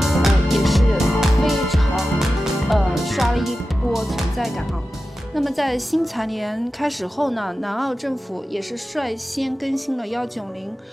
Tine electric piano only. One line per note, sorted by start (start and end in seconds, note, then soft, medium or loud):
0.15 0.48 D3 medium
0.15 0.48 F3 medium
0.15 0.48 A3 medium
0.15 0.48 C4 medium
0.15 0.48 F4 loud
0.50 0.97 D3 medium
0.50 0.97 F3 medium
0.50 0.97 A3 medium
0.50 0.98 C4 medium
0.50 0.98 E4 medium
0.99 1.08 D3 medium
0.99 1.08 F3 medium
0.99 1.09 A3 medium
0.99 1.09 C4 medium
0.99 1.09 F4 medium
1.38 1.45 D3 medium
1.38 1.45 F3 medium
1.38 1.45 A3 medium
1.38 1.45 C4 medium
1.38 1.45 F4 medium
2.12 2.45 D3 medium
2.12 2.45 F3 medium
2.12 2.45 A3 medium
2.12 2.45 C4 medium
2.12 2.45 F4 loud
2.47 2.94 D3 medium
2.47 2.94 F3 medium
2.47 2.94 A3 medium
2.47 2.94 C4 medium
2.47 2.94 E4 medium
2.96 3.05 D3 medium
2.96 3.05 F3 medium
2.96 3.05 A3 medium
2.96 3.06 C4 medium
2.96 3.06 F4 medium
3.35 3.42 D3 medium
3.35 3.42 F3 medium
3.35 3.42 A3 medium
3.35 3.42 C4 medium
3.35 3.42 F4 medium
4.08 4.41 C3 medium
4.08 4.41 E3 medium
4.08 4.42 G3 medium
4.08 4.42 B3 medium
4.08 4.42 E4 medium
4.44 4.91 C3 medium
4.44 4.91 E3 medium
4.44 4.91 G3 medium
4.44 4.91 B3 medium
4.44 4.91 D4 medium
4.93 5.02 C3 medium
4.93 5.02 E3 medium
4.93 5.02 G3 medium
4.93 5.02 B3 medium
4.93 5.03 E4 medium
5.32 5.39 C3 medium
5.32 5.39 E3 medium
5.32 5.39 G3 medium
5.32 5.39 B3 medium
5.32 5.39 E4 medium
6.06 6.38 C3 medium
6.06 6.39 E3 medium
6.06 6.39 G3 medium
6.06 6.39 B3 medium
6.06 6.39 E4 medium
6.41 6.87 C3 medium
6.41 6.88 E3 medium
6.41 6.88 G3 medium
6.41 6.88 B3 medium
6.41 6.88 D4 medium
6.90 6.99 C3 medium
6.90 6.99 E3 medium
6.90 6.99 G3 medium
6.90 6.99 B3 medium
6.90 6.99 E4 loud
7.39 7.63 C3 medium
7.39 7.63 E3 medium
7.39 7.63 G3 medium
7.39 7.63 B3 medium
7.39 7.63 E4 medium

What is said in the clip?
呃，也是非常呃刷了一波存在感啊。那么在新财年开始后呢，南澳政府也是率先更新了幺九零